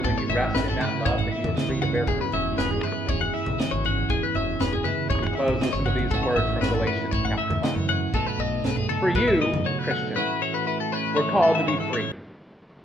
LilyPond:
<<
  \new Staff \with { instrumentName = "Clean electric guitar" } { \time 4/4 \key a \lydian \tempo 4 = 119 a'16 cis''16 e''8 b'16 a'16 b'8 cis''16 fis''16 e''8 dis''16 cis''16 fis''8 | gis'16 b'16 e''8 b'16 gis'16 b'8 cis''16 fis''16 e''8 dis''16 cis''16 fis''8 | gis'16 b'16 e''8 b'16 gis'16 b'8 cis''16 fis''16 e''8 dis''16 cis''16 fis''8 | a'16 cis''16 e''8 b'16 a'16 b'8 cis''16 fis''16 e''8 dis''16 cis''16 fis''8 |
a'16 b'16 dis''8 b'16 gis'16 a'8 b'16 e''16 dis''8 cis''16 b'16 fis''8 | b'8 cis''16 b'16 b'16 a'16 b'8 cis''8 a'16 e''16 cis''16 a'16 cis''8 | }
  \new Staff \with { instrumentName = "Clean electric guitar" } { \time 4/4 \key a \lydian << { e'8 cis'8 e'16 fis'16 e'8 e'8 e'4 cis'8 | r8 cis'8 gis'8 e'8 gis'8 e'4 cis'8 | r8 cis'8 gis'8 e'8 gis'8 e'4 cis'8 | <e cis' e' fis'>8 cis'8 fis'8 e'8 e'8 e'4 cis'8 |
<fis a dis' a'>8 a8 a'8 dis'8 b'8 dis'4 a8 | <e cis' e' fis'>4 e'8 cis'4 e'4. | } \\ { <a, e>2. e4 | e,2. e4 | e,2. e4 | a,2. e4 |
b,2. fis4 | a,8 e4. e4 gis,8 a,8 | } >> }
  \new Staff \with { instrumentName = "Fingered electric bass" } { \clef bass \time 4/4 \key a \lydian a,,16 r16 a,,8 a,,8 r8 a,,8 r16 e,16 r16 cis,8. | e,,16 r16 e,,8 e,,8 r8 e,,8 r16 b,,16 r16 gis,,8. | e,,16 r16 e,,8 e,,8 r8 e,,8 r16 b,,16 r16 gis,,8. | a,,16 r16 a,,8 a,,8 r8 a,,8 r16 e,16 r16 fis,8. |
b,,16 r16 b,,8 b,,8 r8 b,,8 r16 fis,16 r4 | r1 | }
  \new DrumStaff \with { instrumentName = "Drums" } \drummode { \time 4/4 <bd tomfh>8 tomfh8 <sn tomfh>16 tomfh16 <tomfh toml>8 <bd tomfh>16 tomfh8 <tomfh toml>16 <sn toml>8 <tomfh toml>16 tomfh16 | <bd tomfh>8 tomfh8 <sn tomfh>16 tomfh16 tomfh8 <bd tomfh>16 tomfh8 <tomfh toml>16 <sn toml>8 tomfh8 | <bd tomfh>8 tomfh8 <sn tomfh>16 tomfh16 <tomfh toml>8 <bd tomfh>16 tomfh8 <tomfh toml>16 <sn toml>8 <tomfh toml>16 tomfh16 | <bd tomfh>8 tomfh8 <sn tomfh>16 tomfh16 tomfh8 <bd tomfh>16 tomfh8 <tomfh toml>16 <sn toml>8 tomfh8 |
<bd tomfh>8 tomfh8 <sn tomfh>16 tomfh16 <tomfh toml>8 <bd tomfh>16 tomfh8 <tomfh toml>16 r4 | r4 r4 r4 r4 | }
>>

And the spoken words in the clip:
when you rest in that love that you are free to bear fruit in keeping with repentance. As we close, listen to these words from Galatians chapter 5. For you, Christian, we're called to be free.